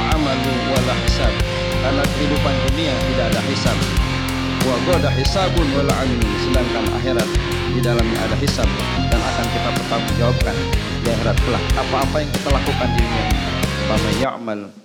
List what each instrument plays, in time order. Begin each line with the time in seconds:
Already playing: distorted electric guitar A#2 F3 A#3, overdriven electric guitar A#2 F3 A#3, tonewheel organ A#3 F4 C5, lead electric guitar G5
0.11 fingered electric bass A#1, distorted electric guitar A#2 F3 A#3, lead electric guitar F5, kick, crash
0.43 distorted electric guitar A#2 F3 A#3, crash
0.74 fingered electric bass A#1, distorted electric guitar A#2 F3 A#3, lead electric guitar D5, snare, crash
1.08 fingered electric bass A#1, distorted electric guitar A#2 F3 A#3, kick, crash
1.24 kick
1.39 fingered electric bass G#1, distorted electric guitar F2 C3 F3, tonewheel organ F3 C4 G4, lead electric guitar C5, kick, crash
1.71 fingered electric bass G#1, distorted electric guitar F2 C3 F3, crash
2.03 fingered electric bass G#1, distorted electric guitar F2 C3 F3, snare, crash
2.36 fingered electric bass G#1, distorted electric guitar F2 C3 F3, crash
2.68 fingered electric bass G#1, distorted electric guitar F2 C3 F3, kick, crash
3.00 fingered electric bass G#1, distorted electric guitar F2 C3 F3, crash
3.31 distorted electric guitar F2 C3 F3, fingered electric bass G#2, snare, crash
3.65 fingered electric bass G#1, distorted electric guitar F2 C3 F3, snare
3.81 snare
3.96 fingered electric bass F1, distorted electric guitar F2 C3 F3, tonewheel organ C4 F4 G#4, kick, ride
4.29 ride
4.61 snare, ride
4.93 fingered electric bass F1, distorted electric guitar F2 C3, lead electric guitar G#5, ride
5.25 fingered electric bass F1, distorted electric guitar F2 C3, lead electric guitar F5, kick, ride
5.41 fingered electric bass F1, distorted electric guitar F2 C3
5.45 lead electric guitar D#5
5.57 fingered electric bass G#1, distorted electric guitar G#2 D#3, lead electric guitar C5, kick, ride
5.73 fingered electric bass F1, distorted electric guitar F2 C3, lead electric guitar A#4
5.88 fingered electric bass F1, distorted electric guitar F2 C3, snare, ride
5.94 lead electric guitar G#4
6.04 fingered electric bass F1, distorted electric guitar F2 C3
6.19 fingered electric bass F1, distorted electric guitar F2 C3 F3, kick, ride
6.24 lead electric guitar F4
6.54 kick, ride
6.85 fingered electric bass F1, distorted electric guitar F2 C3, ride
7.19 snare, ride
7.34 fingered electric bass F#1, distorted electric guitar F#2 C#3, kick
7.50 fingered electric bass F1, distorted electric guitar F2 C3, ride
7.65 fingered electric bass F1, distorted electric guitar F2 C3
7.83 ride
7.99 fingered electric bass F#1, distorted electric guitar F#2 C#3 F#3, kick
8.15 ride
8.30 fingered electric bass F1, distorted electric guitar F2 C3
8.47 fingered electric bass F1, distorted electric guitar F2 C3, snare, ride
8.63 fingered electric bass C2, distorted electric guitar C3 G3, kick
8.79 fingered electric bass B1, distorted electric guitar B2 F#3, lead electric guitar D#5, ride
8.96 fingered electric bass F1, distorted electric guitar F2 C3, lead electric guitar F5
9.11 fingered electric bass F1, distorted electric guitar F2 C3 F3, tonewheel organ A#3, kick, crash
9.44 ride
9.76 snare, ride
9.91 lead electric guitar F5
10.08 fingered electric bass F1, distorted electric guitar F2 C3, lead electric guitar C5, ride
10.25 lead electric guitar C5
10.40 fingered electric bass F1, distorted electric guitar F2 C3, lead electric guitar A#4, kick, ride
10.56 fingered electric bass F1, distorted electric guitar F2 C3
10.72 fingered electric bass G#1, distorted electric guitar G#2 D#3, lead electric guitar G#4, kick, ride
10.88 fingered electric bass F1, distorted electric guitar F2 C3
11.04 fingered electric bass F1, distorted electric guitar F2 C3, snare, ride
11.20 fingered electric bass F1, distorted electric guitar F2 C3
11.36 fingered electric bass F1, distorted electric guitar F2 C3 F3, kick, ride
11.70 kick, ride
12.02 fingered electric bass F1, distorted electric guitar F2 C3, ride
12.34 snare, ride
12.50 fingered electric bass F#1, distorted electric guitar F#2 C#3, kick
12.66 fingered electric bass F1, distorted electric guitar F2 C3, lead electric guitar G#5, ride
12.81 fingered electric bass F1, distorted electric guitar F2 C3
12.98 fingered electric bass G#1, distorted electric guitar G#2 D#3 G#3, kick, ride
13.18 lead electric guitar F#5
13.30 fingered electric bass F1, distorted electric guitar F2 C3 F3, lead electric guitar F5, kick, ride
13.48 lead electric guitar D#5
13.62 fingered electric bass C#2, distorted electric guitar C#3 G#3 C#4, lead electric guitar C5, snare, ride
13.95 fingered electric bass F1, distorted electric guitar F2 C3 F3, lead electric guitar A#4, snare
14.12 snare